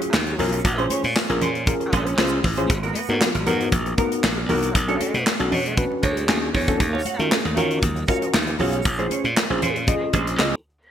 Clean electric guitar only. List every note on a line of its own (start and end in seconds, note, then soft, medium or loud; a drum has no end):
0.01 muted clean electric guitar stroke medium
0.13 muted clean electric guitar stroke soft
0.27 muted clean electric guitar stroke soft
0.39 0.53 F#3 medium
0.39 0.52 C#4 medium
0.39 0.51 F4 medium
0.53 0.68 F#3 soft
0.53 0.63 C#4 medium
0.53 0.65 F4 medium
0.65 muted clean electric guitar stroke soft
0.78 0.89 C#4 medium
0.78 0.90 G#4 medium
0.78 0.91 C5 medium
0.90 1.06 C#4 medium
0.90 1.03 G#4 medium
0.90 1.03 C#5 medium
1.04 muted clean electric guitar stroke soft
1.16 muted clean electric guitar stroke soft
1.29 muted clean electric guitar stroke soft
1.41 1.61 C#4 medium
1.41 1.54 G#4 medium
1.41 1.54 C5 medium
1.55 muted clean electric guitar stroke soft
1.80 muted clean electric guitar stroke medium
1.92 2.12 C#4 medium
1.92 2.06 G#4 medium
1.92 2.05 C5 loud
2.06 muted clean electric guitar stroke soft
2.18 2.38 C#4 medium
2.18 2.31 G#4 medium
2.18 2.31 C5 medium
2.32 muted clean electric guitar stroke soft
2.44 muted clean electric guitar stroke soft
2.57 2.70 C#4 soft
2.57 2.70 G#4 medium
2.57 2.72 C5 medium
2.69 muted clean electric guitar stroke soft
2.83 2.94 B3 medium
2.83 2.94 F#4 medium
2.83 2.96 A#4 medium
2.95 3.11 B3 medium
2.95 3.08 F#4 medium
2.95 3.08 B4 medium
3.09 muted clean electric guitar stroke soft
3.21 muted clean electric guitar stroke soft
3.35 muted clean electric guitar stroke soft
3.46 3.66 B3 medium
3.46 3.60 F#4 loud
3.46 3.59 A#4 loud
3.60 muted clean electric guitar stroke soft
3.86 muted clean electric guitar stroke soft
3.98 4.17 B3 medium
3.98 4.11 F#4 medium
3.98 4.10 A#4 loud
4.11 muted clean electric guitar stroke medium
4.24 muted clean electric guitar stroke soft
4.37 muted clean electric guitar stroke soft
4.49 4.62 B3 medium
4.49 4.62 F#4 medium
4.49 4.61 A#4 medium
4.63 4.74 B3 soft
4.63 4.75 F#4 medium
4.63 4.75 A#4 medium
4.75 muted clean electric guitar stroke soft
4.88 4.99 D4 medium
4.88 5.00 A4 medium
4.88 5.01 C#5 medium
5.00 5.16 D4 medium
5.00 5.14 A4 medium
5.00 5.14 D5 medium
5.14 muted clean electric guitar stroke soft
5.26 muted clean electric guitar stroke soft
5.40 muted clean electric guitar stroke soft
5.51 5.71 D4 medium
5.51 5.65 A4 medium
5.51 5.64 C#5 medium
5.65 muted clean electric guitar stroke soft
5.91 muted clean electric guitar stroke soft
6.03 6.22 D4 medium
6.03 6.16 A4 medium
6.03 6.15 C#5 medium
6.16 muted clean electric guitar stroke soft
6.28 muted clean electric guitar stroke soft
6.42 muted clean electric guitar stroke soft
6.54 6.67 D4 medium
6.54 6.67 A4 medium
6.54 6.66 C#5 medium
6.67 6.83 D4 soft
6.67 6.79 A4 medium
6.67 6.79 C#5 medium
6.80 muted clean electric guitar stroke soft
6.93 7.04 F#4 medium
6.93 7.04 C#5 medium
6.93 7.06 F5 medium
7.05 7.21 F#4 medium
7.05 7.18 C#5 medium
7.05 7.18 F#5 medium
7.19 muted clean electric guitar stroke soft
7.31 muted clean electric guitar stroke soft
7.44 muted clean electric guitar stroke soft
7.56 7.76 F#4 medium
7.56 7.70 C#5 medium
7.56 7.69 F5 medium
7.70 muted clean electric guitar stroke soft
7.96 muted clean electric guitar stroke soft
8.08 8.28 F#4 medium
8.08 8.21 C#5 medium
8.08 8.21 F5 medium
8.22 muted clean electric guitar stroke medium
8.34 muted clean electric guitar stroke soft
8.47 muted clean electric guitar stroke soft
8.59 8.73 F#4 medium
8.59 8.72 C#5 medium
8.59 8.72 F5 medium
8.73 8.85 F#4 soft
8.73 8.85 C#5 medium
8.73 8.87 F5 medium
8.99 9.09 C#4 medium
8.99 9.10 G#4 medium
8.99 9.11 C5 medium
9.11 9.26 C#4 medium
9.11 9.24 G#4 medium
9.11 9.24 C#5 medium
9.24 muted clean electric guitar stroke soft
9.36 muted clean electric guitar stroke soft
9.50 muted clean electric guitar stroke soft
9.62 9.82 C#4 medium
9.62 9.75 G#4 medium
9.62 9.74 C5 medium
9.76 muted clean electric guitar stroke soft
9.88 muted clean electric guitar stroke soft
10.01 muted clean electric guitar stroke medium
10.13 10.27 C#4 medium
10.13 10.26 G#4 medium
10.13 10.26 C5 loud
10.27 10.38 C#4 medium
10.27 10.38 G#4 medium
10.27 10.39 C5 medium
10.39 muted clean electric guitar stroke soft